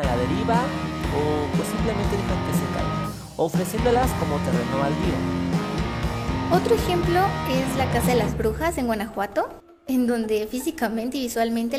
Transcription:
0.03 picked electric bass F1, overdriven electric guitar F2 C3 F3, kick, open hi-hat
0.53 picked electric bass D#2, overdriven electric guitar D#3 A#3 D#4, snare, open hi-hat
1.03 picked electric bass F1, overdriven electric guitar F2 C3 F3, kick, open hi-hat
1.53 picked electric bass G#1, overdriven electric guitar G#2 D#3 G#3, snare, open hi-hat
1.78 picked electric bass A#1, overdriven electric guitar A#2 F3 A#3, kick
2.04 kick, open hi-hat
2.28 picked electric bass F1, overdriven electric guitar F2 C3 F3, kick
2.54 snare, open hi-hat
2.77 picked electric bass G#1, overdriven electric guitar G#2 D#3 G#3, kick
2.92 snare
3.04 open hi-hat
3.54 snare, open hi-hat
3.77 picked electric bass C2, overdriven electric guitar C3 G3 C4, kick
4.03 picked electric bass F1, overdriven electric guitar F2 C3 F3, string machine C4 F4 A4 F5, kick, open hi-hat
4.52 picked electric bass D#2, overdriven electric guitar D#3 A#3 D#4, string machine D#4 A#4 D#5, snare, open hi-hat
4.91 snare
5.03 picked electric bass F1, overdriven electric guitar F2 C3 F3, string machine C4 F4 A4 F5, kick, open hi-hat
5.52 picked electric bass G#1, overdriven electric guitar G#2 D#3 G#3, snare, open hi-hat
5.78 picked electric bass A#1, overdriven electric guitar A#2 F3 A#3, string machine F4 A#4 F5, kick
6.03 kick, open hi-hat
6.28 picked electric bass F1, overdriven electric guitar F2 C3 F3, string machine C4 F4 A4 F5, kick
6.53 snare, open hi-hat
6.78 picked electric bass G#1, overdriven electric guitar G#2 D#3 G#3, kick
6.90 snare
7.03 picked electric bass D#2, overdriven electric guitar D#3 A#3 D#4, string machine D#4 A#4 D#5, kick, open hi-hat
7.53 picked electric bass C2, overdriven electric guitar C3 G3 C4, string machine C4 F4 A4 F5, snare
7.66 high tom
7.78 picked electric bass A#1, overdriven electric guitar A#2 F3 A#3, mid tom
7.91 floor tom
8.03 picked electric bass F1, overdriven electric guitar F2 C3 F3, string machine C4 F4 A4 F5, snare, ride bell

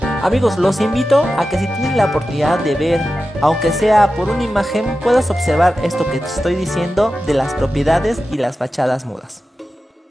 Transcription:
0.02 upright bass D2, accordion D4 G4 A#4, cowbell, high conga, low conga, low timbale, short guiro
0.17 low conga, short guiro
0.31 upright bass G2, cowbell, high conga, long guiro
0.47 accordion D4 G4 A#4
0.61 accordion D4 G4 A4, cowbell, high conga, short guiro
0.77 accordion D4 G4 A#4, flute C5, short guiro
0.93 upright bass A#2, flute D5, cowbell, high conga, long guiro
1.22 upright bass D2, accordion D4 G4 A#4, flute F5, cowbell, high conga, low timbale, short guiro
1.38 flute G5, short guiro
1.53 upright bass G2, flute G5, cowbell, high conga, long guiro
1.68 accordion D4 G4 A#4
1.83 accordion D4 G4 A#4, cowbell, high conga, short guiro
1.99 accordion D4 G4 A4, high conga, short guiro
2.13 upright bass A#2, cowbell, long guiro
2.29 low conga
2.44 upright bass D2, accordion D4 G4 C5, cowbell, low conga, low timbale, short guiro
2.59 flute D5, low conga, short guiro
2.74 upright bass G1, flute D5, cowbell, long guiro
2.89 flute G5, high conga
3.04 accordion D4 G4 A#4, high conga, short guiro
3.15 flute D#5 F5
3.20 short guiro
3.35 upright bass A#1, flute D5, cowbell, low conga, long guiro
3.48 accordion D4 G4 C5, flute D5
3.65 upright bass G1, accordion D4 G4 C5, high conga, low timbale, short guiro
3.79 accordion D4 G4 A#4, flute A#4, short guiro
3.94 upright bass C2, flute C5, cowbell, long guiro
4.09 flute A#4
4.25 accordion D#4 G4 C5, flute C5, high conga, short guiro
4.41 short guiro
4.55 upright bass D#2, flute C5, cowbell, low conga, long guiro
4.71 accordion D#4 G4 D#5
4.86 upright bass C2, accordion D#4 G4 D5, high conga, low conga, short guiro
5.00 accordion D#4 G4 D5, flute C5, short guiro
5.15 upright bass F2, flute C5, cowbell, long guiro
5.30 flute F5
5.45 accordion C4 F4 A4, high conga, short guiro
5.60 flute D5, short guiro
5.75 upright bass A2, flute C5, cowbell, low conga, long guiro
5.90 accordion C4 F4 G4, flute C5
6.06 upright bass F2, accordion C4 F4 G4, high conga, short guiro
6.20 accordion C4 F4 A4, flute D#5, short guiro
6.35 upright bass D2, flute D5, cowbell, low conga, long guiro
6.51 flute C5
6.65 accordion D4 F#4 A4, flute D5, high conga, short guiro
6.82 short guiro
6.95 upright bass F#2, flute C5, cowbell, low conga, long guiro
7.11 accordion D4 F#4 C5
7.26 upright bass A1, accordion D4 F#4 A4, high conga, short guiro
7.41 accordion D4 F#4 A4, short guiro
7.56 upright bass G1, cowbell, long guiro
7.72 high conga
7.87 accordion D4 G4 A#4, high conga, short guiro
8.02 short guiro
8.17 upright bass A#1, cowbell, low conga, long guiro

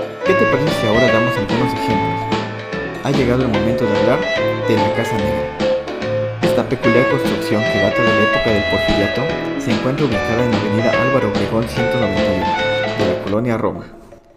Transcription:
Already playing: electric slide guitar A4
0.21 fiddle D4 B4
0.25 upright bass A1, steel-string acoustic guitar E3 G3 C#4 E4 A4, fiddle E4 C#5, kick, ride
0.53 fiddle D4 B4
0.66 steel-string acoustic guitar E3 G3 C#4 E4 A4, fiddle G4 D5, kick, snare, hi-hat pedal, ride
0.94 upright piano A3 B3 C#4 E4 G4, fiddle G4 E5, kick, ride
1.07 upright bass E2, steel-string acoustic guitar E3 G3 C#4 E4 A4, fiddle E4 C#5, kick, ride
1.36 fiddle D4 B4
1.49 steel-string acoustic guitar E3 G3 C#4 E4 A4, fiddle C#4 A4, kick, snare, hi-hat pedal, ride
1.76 upright piano A3 B3 C#4 E4 A4, fiddle C#4 A4, ride
1.90 upright bass A1, steel-string acoustic guitar E3 G3 C#4 E4 A4, kick, ride
2.31 steel-string acoustic guitar E3 G3 C#4 E4 A4, upright piano A3 B3 C#4 E4 G4, electric slide guitar A4, kick, snare, hi-hat pedal, ride
2.59 ride
2.71 upright bass B1, steel-string acoustic guitar E3 G3 C#4 E4 A4, electric slide guitar A4, kick, ride
2.85 electric slide guitar F#4
3.12 upright bass C#2, steel-string acoustic guitar E3 G3 C#4 E4 A4, electric slide guitar C#4, kick, snare, hi-hat pedal, ride
3.39 upright piano A3 C4 D4 E4 F#4, ride
3.53 upright bass D2, steel-string acoustic guitar D3 A3 C4 F#4 A4, fiddle E4 C5, kick, ride
3.81 fiddle D4 B4
3.95 steel-string acoustic guitar D3 A3 C4 F#4 A4, kick, snare, hi-hat pedal, ride
4.22 fiddle G#4 E5, ride
4.36 upright bass A1, steel-string acoustic guitar D3 A3 C4 F#4 A4, fiddle E4 C5, kick, ride
4.63 fiddle D4 B4
4.77 steel-string acoustic guitar D3 A3 C4 F#4 A4, upright piano A3 C4 D4 E4 F#4, fiddle C4 A4, kick, snare, hi-hat pedal, ride
4.95 fiddle B3 G#4
5.05 fiddle C4 A4, ride
5.17 upright bass D2, steel-string acoustic guitar D3 A3 C4 F#4 A4, kick, ride
5.59 steel-string acoustic guitar D3 A3 C4 F#4 A4, kick, snare, hi-hat pedal, ride
5.86 upright piano A3 C4 D4 E4 F#4, ride
6.00 upright bass A1, steel-string acoustic guitar D3 A3 C4 F#4 A4, kick, ride
6.41 steel-string acoustic guitar D3 A3 C4 F#4 A4, upright piano A3 C4 D4 E4 F#4, kick, snare, hi-hat pedal, ride
6.71 ride
6.82 upright bass A1, steel-string acoustic guitar E3 G3 C#4 E4 A4, fiddle E4 C#5, kick, ride
7.11 fiddle E4 B4
7.24 steel-string acoustic guitar E3 G3 C#4 E4 A4, kick, snare, hi-hat pedal, ride
7.52 fiddle G4 E5
7.65 upright bass E1, steel-string acoustic guitar E3 G3 C#4 E4 A4, kick, ride
7.93 fiddle E4 C#5
8.05 steel-string acoustic guitar E3 G3 C#4 E4 A4, upright piano A3 B3 C#4 E4 G4, kick, snare, hi-hat pedal, ride
8.33 fiddle G#4 E5
8.45 upright bass E1, steel-string acoustic guitar E3 B3 D4 G#4, kick, ride
8.87 steel-string acoustic guitar E3 B3 D4 G#4, upright piano G#3 B3 D4 E4 F#4, electric slide guitar E5, kick, snare, hi-hat pedal, ride
9.01 electric slide guitar C#5
9.14 electric slide guitar B4, ride
9.28 upright bass B1, steel-string acoustic guitar E3 B3 D4 G#4, upright piano G#3 B3 D4 E4 G#4, electric slide guitar F#4, kick, ride
9.42 electric slide guitar E4
9.55 electric slide guitar C#4
9.68 steel-string acoustic guitar E3 B3 D4 G#4, upright piano G#3 B3 D4 E4 F#4, electric slide guitar E4, kick, snare, hi-hat pedal, ride
9.98 snare, ride
10.09 upright bass E1, steel-string acoustic guitar E3 B3 D4 G#4, fiddle F#4 D5, kick, ride
10.38 fiddle D4 B4
10.51 upright bass A1, steel-string acoustic guitar E3 B3 D4 G#4, kick, snare, hi-hat pedal, ride
10.78 fiddle G#4 E5
10.92 upright bass B1, steel-string acoustic guitar E3 B3 D4 G#4, fiddle E4 C#5, kick, ride
11.20 fiddle D4 B4
11.33 upright bass C#2, steel-string acoustic guitar E3 B3 D4 G#4, upright piano G#3 B3 D4 E4 F#4, kick, snare, hi-hat pedal, ride
11.62 ride
11.74 upright bass D2, steel-string acoustic guitar D3 A3 C4 F#4 A4, fiddle A4 F#5, kick, ride
12.02 fiddle A4 E5
12.15 steel-string acoustic guitar D3 A3 C4 F#4 A4, kick, snare, hi-hat pedal, ride
12.31 snare
12.41 fiddle C5 A5, ride
12.45 snare
12.55 upright bass A1, steel-string acoustic guitar D3 A3 C4 F#4 A4, fiddle A4 F#5, kick, ride
12.72 snare
12.84 fiddle G#4 E5, snare
12.99 steel-string acoustic guitar D3 A3 C4 F#4 A4, upright piano A3 C4 D4 E4 F#4, kick, snare, hi-hat pedal, ride
13.27 ride

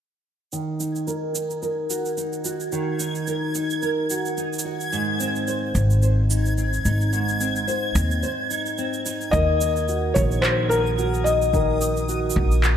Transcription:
0.52 nylon-string guitar D#3, synth texture G#6, shaker
0.80 nylon-string guitar D#4, shaker
0.96 shaker
1.07 nylon-string guitar A#4, shaker
1.35 nylon-string guitar D#4, shaker
1.51 shaker
1.62 nylon-string guitar A#4, shaker
1.90 nylon-string guitar F#4, shaker
2.05 shaker
2.17 nylon-string guitar D#4, shaker
2.33 shaker
2.45 nylon-string guitar F#4, shaker
2.60 shaker
2.72 nylon-string guitar D#3, shaker
3.00 nylon-string guitar D#4, shaker
3.15 shaker
3.27 nylon-string guitar A#4, shaker
3.55 nylon-string guitar D#4, shaker
3.70 shaker
3.82 nylon-string guitar A#4, shaker
4.10 nylon-string guitar F#4, shaker
4.25 shaker
4.37 nylon-string guitar D#4, shaker
4.53 shaker
4.59 shaker
4.65 nylon-string guitar F#4
4.80 shaker
4.92 nylon-string guitar G#2, shaker
5.20 nylon-string guitar C4, shaker
5.36 shaker
5.47 nylon-string guitar C5, shaker
5.75 upright bass G#1, nylon-string guitar C4, shaker
5.90 shaker
6.02 nylon-string guitar C5, shaker
6.30 nylon-string guitar D#4, shaker
6.46 shaker
6.58 nylon-string guitar C4, shaker
6.73 shaker
6.85 upright bass G#1, nylon-string guitar D#4, shaker
7.01 shaker
7.13 nylon-string guitar G#2, shaker
7.28 shaker
7.40 nylon-string guitar C4, shaker
7.56 shaker
7.68 nylon-string guitar C5, shaker
7.95 upright bass D#2, nylon-string guitar C4, shaker
8.11 shaker
8.23 nylon-string guitar C5, shaker
8.50 nylon-string guitar D#4, shaker
8.66 shaker
8.78 nylon-string guitar C4, shaker
8.93 shaker
9.06 nylon-string guitar D#4, shaker
9.21 shaker
9.31 upright bass D#2, nylon-string guitar D#3 A#4, felt piano D#5, synth texture D#6, kick, shaker
9.61 nylon-string guitar D#4, shaker
9.76 shaker
9.88 nylon-string guitar F#4, shaker
10.14 upright bass A#1, nylon-string guitar D#4, felt piano C#5, kick, shaker
10.31 shaker
10.42 nylon-string guitar F#4, felt piano C5, clap, shaker
10.69 nylon-string guitar D#4, felt piano A#4, shaker
10.86 shaker
10.98 nylon-string guitar F#4, shaker
11.14 shaker
11.24 nylon-string guitar D#4, felt piano D#5, shaker
11.42 shaker
11.53 nylon-string guitar D#3 A#4, kick, shaker
11.81 nylon-string guitar D#4, shaker
11.97 shaker
12.09 nylon-string guitar F#4, shaker
12.30 shaker
12.36 upright bass A#1, nylon-string guitar D#4, kick
12.51 shaker
12.64 nylon-string guitar F#4, clap, shaker

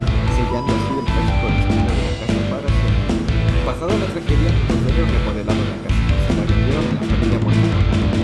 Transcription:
0.07 fingered electric bass A1, overdriven electric guitar A2 E3 A3, kick
0.27 fingered electric bass E1, overdriven electric guitar E2 B2 E3, lead electric guitar A5, kick, open hi-hat
0.47 lead electric guitar B5, muted overdriven electric guitar stroke, muted fingered electric bass stroke
0.67 fingered electric bass G1, overdriven electric guitar G2 D3 G3, snare, open hi-hat
0.90 lead electric guitar B5
1.06 fingered electric bass A1, overdriven electric guitar A2 E3 A3, lead electric guitar A5, kick, open hi-hat
1.27 fingered electric bass G1, overdriven electric guitar G2 D3 G3, lead electric guitar G5, kick
1.47 fingered electric bass G1, overdriven electric guitar G2 D3 G3, high tom
1.58 kick
1.70 snare
1.80 floor tom
1.87 fingered electric bass E1, overdriven electric guitar E2 B2 E3, kick, crash
2.08 muted overdriven electric guitar stroke, muted fingered electric bass stroke
2.28 fingered electric bass G1, overdriven electric guitar G2 D3 G3, snare, open hi-hat
2.68 fingered electric bass A1, overdriven electric guitar A2 E3 A3, kick, open hi-hat
2.87 fingered electric bass G1, overdriven electric guitar G2 D3 G3, kick
3.08 fingered electric bass E1, overdriven electric guitar E2 B2, snare, open hi-hat
3.28 fingered electric bass A1, overdriven electric guitar A2 E3 A3, kick
3.48 fingered electric bass E1, overdriven electric guitar E2 B2 E3, kick, open hi-hat
3.68 muted fingered electric bass stroke, muted overdriven electric guitar stroke
3.88 fingered electric bass G1, overdriven electric guitar G2 D3 G3, snare, open hi-hat
4.20 snare
4.27 fingered electric bass A1, overdriven electric guitar A2 E3 A3, kick, open hi-hat
4.48 fingered electric bass G1, overdriven electric guitar G2 D3 G3, kick
4.68 fingered electric bass E1, overdriven electric guitar E2 B2, snare, open hi-hat
4.88 fingered electric bass A1, overdriven electric guitar A2 E3 A3, kick
5.09 fingered electric bass E1, overdriven electric guitar E2 B2 E3, kick, open hi-hat
5.29 muted overdriven electric guitar stroke, muted fingered electric bass stroke
5.48 fingered electric bass G1, overdriven electric guitar G2 D3 G3, snare, open hi-hat
5.89 fingered electric bass A1, overdriven electric guitar A2 E3 A3, kick, open hi-hat
6.09 fingered electric bass G1, overdriven electric guitar G2 D3 G3, kick
6.29 fingered electric bass E1, overdriven electric guitar E2 B2, snare, open hi-hat
6.48 fingered electric bass A1, overdriven electric guitar A2 E3 A3, kick
6.66 fingered electric bass E1, overdriven electric guitar E2 B2 E3
6.71 snare
6.80 snare
6.89 muted fingered electric bass stroke, muted overdriven electric guitar stroke, high tom
7.02 snare
7.09 fingered electric bass G1, overdriven electric guitar G2 D3 G3, kick
7.22 snare
7.32 mid tom
7.42 mid tom
7.49 fingered electric bass A1, overdriven electric guitar A2 E3 A3, snare
7.63 snare
7.68 fingered electric bass G1, overdriven electric guitar G2 D3 G3, mid tom
7.81 kick
7.88 fingered electric bass G1, overdriven electric guitar G2 D3 G3
7.93 snare
8.02 floor tom
8.13 snare

